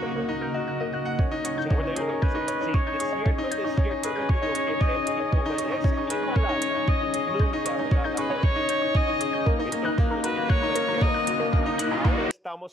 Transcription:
Already playing: C#3 A#3 D#4 F#4 D#5
0.02 A#3 A#4
0.15 A#3 A#4
0.28 D#4 A#5
0.41 A#4 G6
0.54 F#4 D#5
0.67 F#4 F#6
0.80 A#4 D#5
0.93 F#4 F#6
1.05 F#5 F#6
1.19 C#4 D#4 G#4 C#5 D#5, kick
1.31 D#4 C#5
1.44 C#4 C#6, closed hi-hat
1.57 D#4 G6
1.70 C#4 C#6, kick
1.83 D#4 C#5
1.96 G#4 A#4 C#5, closed hi-hat
2.09 C#4 C#6
2.22 C#4 B4 G6, kick
2.34 D#4 C#6
2.47 C#4 C#5, closed hi-hat
2.61 D#4 C#5
2.74 C#4 C#5 C#6, kick
2.87 D#4 G6
3.00 G#4 C#6, closed hi-hat
3.13 C#4 C#5
3.25 C#4 C#5, kick
3.38 D#4 C#6
3.51 C#4 G6, closed hi-hat
3.64 D#4 C#6
3.77 C#4 C#5, kick
3.90 D#4 C#5
4.03 G#4 B4 C#6, closed hi-hat
4.16 C#4 G6
4.29 C#4 C#5 C#6, kick
4.42 D#4 C#5
4.55 C#4 C#5, closed hi-hat
4.68 D#4 C#6
4.80 C#4 D#5 G6, kick
4.94 D#4 C#6
5.07 G#4 C#5, closed hi-hat
5.20 C#4 C#5
5.32 C#4 C#6, kick
5.45 D#4 G6
5.58 C#4 C#6, closed hi-hat
5.71 D#4 C#5
5.84 C#4 C#5, kick
5.97 D#4 C#6
6.10 G#4 B4 G6, closed hi-hat
6.23 C#4 C#6
6.35 C#4 C#5, kick
6.49 D#4 C#5
6.62 C#4 C#6, closed hi-hat
6.75 D#4 G6
6.88 C#4 D#5 C#6, kick
7.01 D#4 C#5
7.14 G#4 C#5, closed hi-hat
7.27 C#4 C#6
7.39 C#4 G6, kick
7.53 D#4 C#6
7.65 C#4 C#5, closed hi-hat
7.79 D#4 C#5
7.91 C#4 C#6, kick
8.04 D#4 G6
8.17 G#4 B4 C#6, closed hi-hat
8.30 C#4 C#5
8.43 C#4 C#5, kick
8.56 D#4 C#6
8.69 C#4 G6, closed hi-hat
8.82 D#4 C#6
8.95 C#4 C#5 D#5, kick
9.08 D#4 C#5
9.20 G#4 C#6, closed hi-hat
9.33 C#4 G6
9.46 C#3 A#3 F#4 A#4 D#5, kick, riser
9.59 D#4 A#4
9.72 A#3 A#5, closed hi-hat
9.85 D#4 F#6
9.98 A#3 A#5, kick
10.11 D#4 A#4
10.24 F#4 A#4 B4, closed hi-hat
10.36 A#3 A#5
10.49 A#3 C#5 F#6, kick
10.62 D#4 A#5
10.75 A#3 A#4, closed hi-hat
10.88 D#4 A#4
11.01 A#3 D#5 A#5, kick
11.14 D#4 F#6
11.27 F#4 A#5, closed hi-hat
11.40 A#3 A#4
11.53 A#3 A#4, kick
11.66 D#4 A#5
11.78 A#3 F#6, closed hi-hat
11.91 D#4 A#5
12.04 A#3 A#4, kick
12.18 D#4 A#4

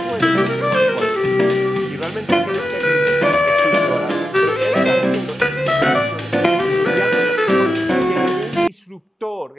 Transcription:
Already playing: F4
0.03 F2
0.09 G2, ride
0.20 C2 E4, kick, ride
0.35 G3 A#3 E4 G4
0.46 A#4, hi-hat pedal, ride
0.62 D5
0.72 G1 C5, kick, ride
0.89 A#4
0.96 A#1, hi-hat pedal, ride
1.01 A4
1.14 G4, ride
1.24 C2, kick, ride
1.39 G3 A#3 E4, ride
1.50 hi-hat pedal, ride
1.76 G1, kick, ride
2.02 hi-hat pedal, ride
2.29 G1 F3 B3 D4 F4, kick, ride
2.48 G4
2.54 F1, hi-hat pedal, ride
2.59 B4
2.70 ride
2.80 D2 B4, kick, ride
3.06 D2, hi-hat pedal, ride
3.21 E3 G#3 D4 F4 D5, ride
3.32 E2 D5, kick, ride
3.48 ride
3.58 hi-hat pedal, ride
3.72 E3 G#3 D4 F4, ride
3.84 B1, kick
4.09 E3 G#3 D4 F4, hi-hat pedal, ride
4.34 A1 G4, kick, ride
4.48 A4
4.57 C5
4.62 hi-hat pedal, ride
4.74 G3 C4 E4 E5, ride
4.86 C2 C5, kick, ride
5.03 G3 C4 E4
5.14 hi-hat pedal, ride
5.29 ride
5.40 D2 B4, kick, ride
5.57 C5
5.65 C#2 E5, hi-hat pedal, ride
5.82 D3 A3 C4 F#4 F#5, ride
5.92 A1 D5, kick
6.19 hi-hat pedal, ride
6.33 F3 B3 D4
6.44 G1 F4, kick, ride
6.59 G4, kick, ride
6.71 hi-hat pedal
6.86 F3 B3 D4 B4
6.97 B1, kick, ride
7.12 F3 B3 D4, ride
7.23 hi-hat pedal
7.37 A4, ride
7.48 A1 G3 C4 E4 G4, kick, ride
7.66 E4
7.75 hi-hat pedal, ride
7.83 E2
7.89 A2 D3 F#3 C4 E4 F#4, ride
8.01 D2, kick, ride
8.15 D3 F#3 C4 E4
8.27 hi-hat pedal, ride
8.42 ride
8.52 G1 F4, kick, ride

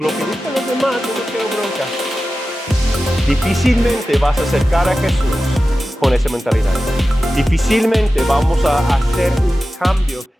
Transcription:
Already playing: C3 G3 A3 F4, riser
0.09 F1 A3 C4 F4 G4 C5, snare, open hi-hat, shaker
0.19 F2 C3 G3 A3 C4 F4 G4 C5, closed hi-hat, shaker
0.32 kick, snare, closed hi-hat, shaker
0.44 closed hi-hat
0.56 F2 A3 C4 F4 G4 F5, snare, open hi-hat, shaker
0.68 closed hi-hat, shaker
0.80 A#1 C3 G3 A3 C4 F4 G4 C5, kick, snare, closed hi-hat, shaker
0.92 snare, closed hi-hat
1.04 A#1 A3 C4 F4 G4 C5, snare, open hi-hat, high woodblock, shaker
1.15 A#1 C3 G3 A3 C4 F4 G4 C5, snare, closed hi-hat, shaker
1.27 C3 G3 A3 C4 F4 G4 C5, kick, snare, closed hi-hat, shaker
1.40 snare, closed hi-hat
1.52 A#1 A3 C4 F4 G4 C5, snare, open hi-hat, shaker
1.62 A#1 C3 G3 A3 C4 F4 G4 C5, snare, closed hi-hat, shaker
1.75 A#1 C3 G3 A3 C4 F4 G4 C5, kick, snare, closed hi-hat, shaker
1.81 snare
1.87 snare, closed hi-hat
1.93 snare
1.99 A#1 C3 G3 A3 C4 F4 G4 C5, snare, open hi-hat, shaker
2.05 snare
2.11 snare, closed hi-hat, shaker
2.17 snare
2.22 C3 G3 A3 F4
2.46 C3 G3 A3 F4
2.71 F1 A3 C4 F4 G4 C5, kick, closed hi-hat, crash, downlifter, shaker
2.82 closed hi-hat
2.94 F1 A3 C4 F4 G4 C5, open hi-hat, high woodblock, shaker
3.06 F1 A3 C4 F4 G4 C5, closed hi-hat, shaker
3.18 kick, snare, closed hi-hat, shaker
3.30 closed hi-hat, high woodblock
3.42 F1 A3 C4 F4 G4 F5, open hi-hat, high woodblock, shaker
3.54 closed hi-hat, shaker
3.66 kick, closed hi-hat, shaker
3.78 F1 A3 C4 F4 G4 C5, closed hi-hat
3.90 open hi-hat, shaker
4.02 closed hi-hat, shaker
4.13 kick, snare, closed hi-hat, shaker
4.25 closed hi-hat
4.37 C2 G3 C4 D4 E4 C5, open hi-hat, shaker
4.49 closed hi-hat, shaker
4.61 kick, closed hi-hat, shaker
4.73 closed hi-hat
4.85 C2 G3 C4 D4 E4 C5, open hi-hat, high woodblock, shaker
4.97 C2 G3 C4 D4 E4 C5, closed hi-hat, shaker
5.09 kick, snare, closed hi-hat, shaker
5.21 closed hi-hat, high woodblock
5.32 C2 G3 C4 D4 E4 C5, open hi-hat, high woodblock, shaker
5.44 closed hi-hat, shaker
5.56 C2 G3 C4 D4 E4 A#4, kick, closed hi-hat, shaker
5.68 closed hi-hat
5.80 open hi-hat, shaker
5.92 closed hi-hat, shaker
6.04 kick, snare, closed hi-hat, shaker
6.16 closed hi-hat
6.28 open hi-hat, shaker
6.40 closed hi-hat, shaker
6.51 F1 A3 C4 F4 G4 C5, kick, closed hi-hat, shaker
6.63 closed hi-hat
6.75 F1 A3 C4 F4 G4 C5, open hi-hat, high woodblock, shaker
6.87 F1 A3 C4 F4 G4 C5, closed hi-hat, shaker
6.99 kick, snare, closed hi-hat, shaker
7.11 closed hi-hat, high woodblock
7.23 F1 A3 C4 F4 G4 F5, open hi-hat, high woodblock, shaker
7.35 closed hi-hat, shaker
7.47 kick, closed hi-hat, shaker
7.59 F1 A3 C4 F4 G4 C5, closed hi-hat
7.71 open hi-hat, shaker
7.82 closed hi-hat, shaker
7.94 kick, snare, closed hi-hat, shaker
8.06 closed hi-hat
8.18 A#1 C4 F4 A#4, open hi-hat, shaker
8.30 closed hi-hat, shaker
8.42 kick, closed hi-hat, shaker
8.54 closed hi-hat
8.66 A#1 C4 F4 A#4, open hi-hat, high woodblock, shaker
8.78 A#1 C4 F4 A#4, closed hi-hat, shaker
8.90 kick, snare, closed hi-hat, shaker
9.02 closed hi-hat, high woodblock
9.13 A#1 C4 F4 A#4, open hi-hat, high woodblock, shaker
9.25 closed hi-hat, shaker
9.37 A#1 C4 F4 G4, kick, closed hi-hat, shaker
9.49 closed hi-hat
9.61 open hi-hat, shaker
9.73 closed hi-hat, shaker
9.85 kick, snare, closed hi-hat, shaker
9.97 closed hi-hat
10.09 open hi-hat, shaker
10.21 closed hi-hat, shaker

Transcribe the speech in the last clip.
lo que dicen los demás, yo no quiero broncas. Difícilmente vas a acercar a Jesús con esa mentalidad. Difícilmente vamos a hacer un cambio